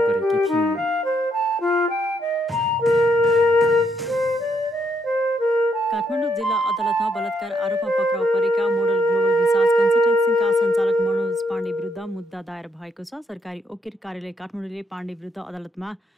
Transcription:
0.00 0.20 A#4 medium
0.20 0.47 G4 medium
0.48 0.75 D#4 medium
0.76 1.04 F5 medium
1.04 1.32 C5 soft
1.32 1.59 A5 medium
1.60 1.89 F4 medium
1.89 2.19 G5 soft
2.20 2.50 D#5 soft
2.51 2.80 A#5 soft
2.80 3.81 A#4 medium
4.07 4.39 C5 soft
4.39 4.71 D5 soft
4.71 5.04 D#5 soft
5.05 5.39 C5 soft
5.39 5.73 A#4 soft
5.73 6.07 A5 soft
6.08 6.41 D5 soft
6.42 6.76 C6 soft
6.78 7.12 A5 soft
7.13 7.48 F5 soft
7.49 7.84 D5 soft
7.84 8.17 C5 soft
8.18 11.86 A#4 medium

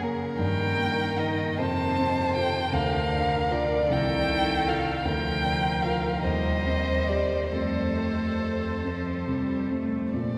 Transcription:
0.00 0.36 F#2 soft
0.00 0.25 C#3 soft
0.00 0.39 C#3 soft
0.00 0.02 A#3 soft
0.00 0.39 A#3 soft
0.00 0.41 C#4 soft
0.00 1.60 A#4 medium
0.00 0.41 C#5 soft
0.39 1.55 G2 medium
0.39 1.60 D#3 medium
0.39 1.21 G5 medium
0.78 1.43 A#3 soft
1.19 1.55 D#4 soft
1.19 1.55 A#4 soft
1.19 1.59 D#5 medium
1.58 2.69 F2 medium
1.58 2.72 C3 medium
1.58 2.71 C5 medium
1.58 2.35 A5 medium
1.98 2.58 C4 soft
2.36 2.69 F4 soft
2.36 2.69 A4 soft
2.36 2.74 G5 medium
2.71 3.88 D2 medium
2.71 3.90 D3 medium
2.71 3.88 A#4 medium
2.71 3.54 F5 medium
3.11 3.75 D4 soft
3.51 3.87 F4 soft
3.51 3.87 A#4 soft
3.51 3.94 D5 medium
3.90 5.01 C2 medium
3.90 5.03 D#3 medium
3.90 5.03 A4 medium
3.90 4.70 G5 medium
4.30 4.90 D#4 soft
4.68 5.02 F4 soft
4.68 5.02 A4 soft
4.68 5.08 F5 medium
5.05 6.20 D2 medium
5.05 6.25 F3 medium
5.05 6.24 A#4 medium
5.05 5.84 G5 medium
5.44 6.08 D4 soft
5.83 6.20 F4 soft
5.83 6.20 A#4 soft
5.83 6.23 F5 medium
6.23 7.48 D#2 soft
6.23 7.54 G3 medium
6.23 7.53 C5 medium
6.23 7.09 D#5 medium
6.66 7.34 C4 soft
7.08 7.48 G4 soft
7.08 7.48 C5 soft
7.08 7.51 D5 medium
7.52 10.09 F2 soft
7.52 8.75 A3 soft
7.52 9.91 A4 soft
7.52 9.66 C5 medium
7.97 8.66 A4 soft
8.40 9.09 C5 soft
8.83 9.29 F3 soft
8.83 9.53 C4 soft
9.27 9.96 C3 soft
9.27 9.72 G3 soft
9.70 10.13 A3 soft
9.70 10.13 C4 soft
10.13 10.37 A#2 soft
10.13 10.37 D5 soft

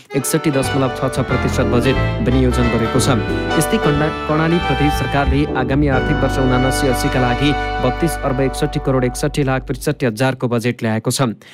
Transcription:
0.11 0.18 G#4 medium
0.19 0.52 F#3 medium
0.19 0.52 B3 medium
0.19 0.50 D4 medium
0.19 0.51 A4 medium
0.51 0.82 A3 medium
0.51 0.82 D4 medium
0.51 0.81 F#4 medium
0.51 0.82 B4 medium
0.62 1.13 G1 medium
0.62 0.77 G4 medium
0.62 0.77 A4 medium
0.62 0.77 B4 medium
0.62 0.77 F#5 medium
0.84 1.18 B3 medium
0.84 1.17 F#4 medium
0.84 1.17 A4 medium
0.84 1.17 D5 medium
1.16 1.28 F#1 medium
1.16 1.30 C4 medium
1.16 1.30 F#4 medium
1.16 1.30 A4 medium
1.16 1.30 E5 medium
1.29 1.79 E1 medium
1.29 1.49 D4 medium
1.29 1.43 F4 medium
1.29 1.43 G#4 medium
1.29 1.49 G#4 medium
1.29 1.49 B4 medium
1.29 1.43 D5 medium
1.29 1.43 F5 medium
1.29 1.49 F5 medium
1.50 1.83 B3 medium
1.50 1.84 F4 medium
1.50 1.84 G#4 medium
1.50 1.84 D5 medium
1.62 1.81 G#3 medium
1.62 1.81 B3 soft
1.62 1.82 D4 medium
1.62 1.82 F4 medium
1.83 1.94 E2 medium
1.83 2.14 A3 medium
1.83 2.14 E4 medium
1.83 2.15 G4 medium
1.83 2.14 C5 medium
1.94 2.26 A1 medium
1.94 2.10 G4 medium
1.94 2.10 A4 medium
1.94 2.10 C5 medium
1.94 2.10 E5 medium
2.28 2.59 C2 medium
2.28 2.39 E3 medium
2.28 2.39 A3 medium
2.28 2.39 C4 medium
2.28 2.39 G4 medium
2.50 2.81 F#3 medium
2.50 2.81 C4 medium
2.50 2.81 D4 medium
2.50 2.81 A4 medium
2.61 2.92 D2 medium
2.61 2.76 F#4 medium
2.61 2.76 A4 medium
2.61 2.76 C5 medium
2.61 2.76 E5 medium
2.83 3.14 F#3 medium
2.83 3.14 C4 medium
2.83 3.15 D4 medium
2.83 3.14 A4 medium
2.95 3.26 G#1 medium
2.95 3.14 E3 medium
2.95 3.14 A3 medium
2.95 3.14 D4 medium
2.95 3.15 F#4 medium
3.16 3.49 A3 medium
3.16 3.49 D4 medium
3.16 3.49 F#4 medium
3.16 3.49 B4 medium
3.28 3.91 G1 medium
3.28 3.47 F#3 medium
3.28 3.47 B3 medium
3.28 3.47 E4 medium
3.28 3.47 G4 medium
3.49 3.81 B3 medium
3.49 3.81 F#4 medium
3.49 3.57 G4 medium
3.49 3.57 A4 medium
3.49 3.81 A4 medium
3.49 3.57 B4 medium
3.49 3.81 D5 medium
3.49 3.57 F#5 loud
3.81 3.93 E3 medium
3.81 3.94 A3 medium
3.81 3.94 D4 soft
3.81 4.29 D4 medium
3.81 3.90 G4 medium
3.81 3.90 A4 medium
3.81 3.94 A4 medium
3.81 4.28 A4 medium
3.81 3.90 B4 medium
3.81 4.29 B4 medium
3.81 4.29 E5 medium
3.81 3.90 F#5 medium
3.94 4.57 D2 medium
4.29 4.49 B3 medium
4.29 4.50 F#4 medium
4.29 4.48 A4 medium
4.29 4.49 D5 medium
4.49 5.56 D4 medium
4.49 5.56 A4 medium
4.49 5.57 B4 medium
4.49 5.56 G5 loud
4.60 4.91 B1 medium
4.60 5.11 G4 medium
4.60 5.11 A4 medium
4.60 5.11 B4 medium
4.60 5.11 G5 loud
4.93 5.24 A1 medium
5.26 5.67 D2 medium
5.47 5.59 E3 medium
5.47 5.59 A3 medium
5.47 5.59 D4 medium
5.47 5.60 F#4 medium
5.70 5.81 B1 medium
5.81 5.91 F#1 medium
5.92 9.80 G1 medium
5.92 9.85 G2 medium
5.92 9.85 D3 medium
5.92 9.86 A3 medium
5.92 9.34 B3 medium
5.92 9.87 B3 medium
5.92 9.34 F#4 medium
5.92 9.88 F#4 medium
5.92 9.37 A4 medium
5.92 9.35 A4 medium
5.92 9.37 B4 medium
5.92 9.34 D5 medium
5.92 9.37 F#5 loud

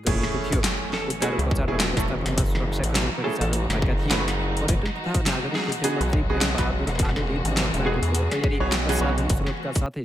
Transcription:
0.06 0.21 F#1 loud
0.06 4.64 E3 medium
0.06 4.64 A3 medium
0.06 0.93 A3 loud
0.06 2.35 C#4 medium
0.06 0.93 C#4 medium
0.06 0.93 E4 medium
0.06 9.86 F#4 medium
0.06 0.93 G#4 loud
0.06 kick loud
0.06 closed hi-hat medium
0.06 crash loud
0.06 impact medium
0.23 snare soft
0.52 kick loud
0.52 closed hi-hat medium
0.64 snare loud
0.64 closed hi-hat medium
0.93 1.09 A4 medium
0.93 snare medium
1.10 closed hi-hat medium
1.22 1.37 A3 medium
1.22 1.37 C#4 medium
1.22 1.37 E4 medium
1.22 1.38 F#4 medium
1.22 1.37 G#4 loud
1.22 closed hi-hat medium
1.39 1.65 C#2 loud
1.39 closed hi-hat soft
1.51 kick loud
1.67 1.94 E1 loud
1.67 1.79 A3 medium
1.67 1.79 C#4 medium
1.67 1.79 E4 medium
1.67 1.79 G#4 medium
1.80 snare loud
1.80 closed hi-hat medium
1.97 2.23 E1 loud
1.97 2.03 A3 medium
1.97 2.03 C#4 medium
1.97 2.03 E4 medium
1.97 2.03 A4 medium
1.97 kick medium
1.97 snare soft
1.97 closed hi-hat soft
2.25 2.80 F#1 loud
2.25 snare soft
2.25 closed hi-hat soft
2.37 6.95 D#4 medium
2.37 kick loud
2.37 closed hi-hat medium
2.55 snare soft
2.83 3.09 A1 loud
2.83 closed hi-hat medium
2.95 snare loud
2.95 closed hi-hat medium
3.24 3.34 A3 medium
3.24 3.34 C#4 medium
3.24 3.34 E4 medium
3.24 3.34 G#4 medium
3.24 3.35 A4 medium
3.41 3.67 A1 loud
3.41 3.49 A4 medium
3.41 closed hi-hat medium
3.53 closed hi-hat medium
3.70 4.09 F#1 medium
3.70 snare medium
3.70 closed hi-hat soft
3.82 kick loud
4.10 4.66 F#1 loud
4.10 4.20 A3 medium
4.10 4.20 C#4 medium
4.10 4.20 E4 medium
4.10 4.20 B4 medium
4.10 snare loud
4.10 closed hi-hat medium
4.28 snare soft
4.28 closed hi-hat soft
4.57 closed hi-hat soft
4.68 4.83 E1 loud
4.68 9.86 E3 medium
4.68 9.26 G#3 medium
4.68 kick loud
4.68 closed hi-hat medium
4.85 snare soft
5.14 kick loud
5.14 closed hi-hat medium
5.26 snare loud
5.26 closed hi-hat medium
5.55 5.71 G#4 medium
5.55 snare medium
5.59 snare medium
5.64 snare soft
5.68 snare soft
5.72 closed hi-hat medium
5.84 5.99 B3 medium
5.84 5.99 D#4 medium
5.84 5.99 F#4 medium
5.84 5.99 G#4 loud
5.84 closed hi-hat medium
6.01 6.27 B1 loud
6.01 closed hi-hat soft
6.13 kick loud
6.29 6.56 B1 loud
6.29 6.40 B3 medium
6.29 6.40 D#4 medium
6.29 6.40 F#4 medium
6.29 6.40 G#4 loud
6.41 snare loud
6.41 closed hi-hat medium
6.58 6.85 B1 loud
6.58 6.65 B3 medium
6.58 6.65 D#4 medium
6.58 6.65 F#4 medium
6.58 6.65 B4 medium
6.58 kick medium
6.58 snare soft
6.58 closed hi-hat soft
6.87 7.42 E1 loud
6.87 snare soft
6.87 closed hi-hat soft
6.89 snare soft
6.95 snare soft
6.99 9.86 C#4 medium
6.99 kick loud
6.99 snare soft
6.99 closed hi-hat medium
7.05 snare soft
7.09 snare soft
7.16 snare soft
7.45 7.71 G#1 loud
7.45 closed hi-hat medium
7.57 snare loud
7.57 closed hi-hat medium
7.74 8.00 E1 loud
7.74 closed hi-hat soft
7.86 7.95 B3 medium
7.86 7.95 D#4 medium
7.86 7.95 F#4 medium
7.86 7.95 G#4 medium
7.86 8.68 G#4 medium
8.02 8.29 E2 loud
8.02 closed hi-hat medium
8.15 closed hi-hat medium
8.31 snare soft
8.31 closed hi-hat soft
8.44 kick loud
8.60 8.99 B1 loud
8.60 8.71 B3 medium
8.60 8.71 D#4 medium
8.60 8.71 F#4 medium
8.60 8.71 C#5 loud
8.72 snare loud
8.72 closed hi-hat medium
8.89 8.98 B3 medium
8.89 8.98 D#4 medium
8.89 8.98 F#4 medium
8.89 8.98 G#4 loud
8.89 snare soft
8.89 closed hi-hat soft
9.01 9.28 B1 loud
9.01 9.11 B3 medium
9.01 9.11 D#4 medium
9.01 9.11 F#4 medium
9.01 9.11 C#5 medium
9.18 closed hi-hat soft
9.29 9.44 F#1 loud
9.29 9.86 A3 medium
9.29 kick loud
9.29 closed hi-hat medium
9.46 snare soft
9.75 kick loud
9.75 closed hi-hat medium

